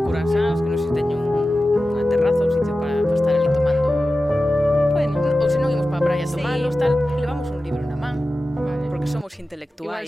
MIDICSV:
0, 0, Header, 1, 3, 480
1, 0, Start_track
1, 0, Tempo, 851064
1, 40, Time_signature, 4, 2, 24, 8
1, 5196, End_track
2, 0, Start_track
2, 0, Title_t, "Soft synth lead"
2, 0, Program_c, 0, 80
2, 38, Note_on_c, 0, 68, 87
2, 515, Note_off_c, 0, 68, 0
2, 519, Note_on_c, 0, 68, 83
2, 997, Note_on_c, 0, 71, 94
2, 1006, Note_off_c, 0, 68, 0
2, 1475, Note_on_c, 0, 68, 84
2, 1484, Note_off_c, 0, 71, 0
2, 1713, Note_on_c, 0, 72, 104
2, 1722, Note_off_c, 0, 68, 0
2, 2189, Note_on_c, 0, 74, 97
2, 2198, Note_off_c, 0, 72, 0
2, 2423, Note_off_c, 0, 74, 0
2, 2426, Note_on_c, 0, 74, 96
2, 2882, Note_off_c, 0, 74, 0
2, 2906, Note_on_c, 0, 72, 99
2, 3362, Note_off_c, 0, 72, 0
2, 3388, Note_on_c, 0, 72, 89
2, 3467, Note_off_c, 0, 72, 0
2, 3627, Note_on_c, 0, 71, 92
2, 4567, Note_off_c, 0, 71, 0
2, 5196, End_track
3, 0, Start_track
3, 0, Title_t, "Grand piano"
3, 0, Program_c, 1, 0
3, 0, Control_c, 1, 64, 127
3, 31, Note_on_c, 1, 40, 55
3, 48, Control_c, 1, 64, 0
3, 155, Control_c, 1, 64, 127
3, 273, Note_on_c, 1, 52, 50
3, 510, Note_on_c, 1, 47, 45
3, 740, Note_off_c, 1, 52, 0
3, 748, Note_on_c, 1, 52, 45
3, 992, Note_on_c, 1, 56, 55
3, 1225, Note_off_c, 1, 52, 0
3, 1234, Note_on_c, 1, 52, 46
3, 1450, Note_off_c, 1, 47, 0
3, 1467, Note_off_c, 1, 56, 0
3, 1476, Note_on_c, 1, 56, 52
3, 1706, Note_off_c, 1, 52, 0
3, 1714, Note_on_c, 1, 52, 50
3, 1927, Note_off_c, 1, 40, 0
3, 1939, Note_off_c, 1, 56, 0
3, 1946, Note_off_c, 1, 52, 0
3, 1952, Note_on_c, 1, 38, 58
3, 1960, Control_c, 1, 64, 0
3, 2060, Control_c, 1, 64, 127
3, 2187, Note_on_c, 1, 50, 49
3, 2420, Note_on_c, 1, 45, 47
3, 2655, Note_off_c, 1, 50, 0
3, 2663, Note_on_c, 1, 50, 47
3, 2905, Note_on_c, 1, 53, 53
3, 3133, Note_off_c, 1, 50, 0
3, 3142, Note_on_c, 1, 50, 45
3, 3358, Note_off_c, 1, 45, 0
3, 3376, Note_off_c, 1, 53, 0
3, 3384, Note_on_c, 1, 53, 48
3, 3611, Note_off_c, 1, 50, 0
3, 3620, Note_on_c, 1, 50, 44
3, 3840, Note_off_c, 1, 38, 0
3, 3849, Note_off_c, 1, 53, 0
3, 3855, Note_off_c, 1, 50, 0
3, 3862, Note_on_c, 1, 38, 55
3, 3871, Control_c, 1, 64, 0
3, 3979, Control_c, 1, 64, 127
3, 4106, Note_on_c, 1, 50, 49
3, 4349, Note_on_c, 1, 47, 44
3, 4583, Note_off_c, 1, 50, 0
3, 4591, Note_on_c, 1, 50, 43
3, 4831, Note_on_c, 1, 59, 50
3, 5066, Note_off_c, 1, 50, 0
3, 5074, Note_on_c, 1, 50, 44
3, 5196, Note_off_c, 1, 38, 0
3, 5196, Note_off_c, 1, 47, 0
3, 5196, Note_off_c, 1, 50, 0
3, 5196, Note_off_c, 1, 59, 0
3, 5196, End_track
0, 0, End_of_file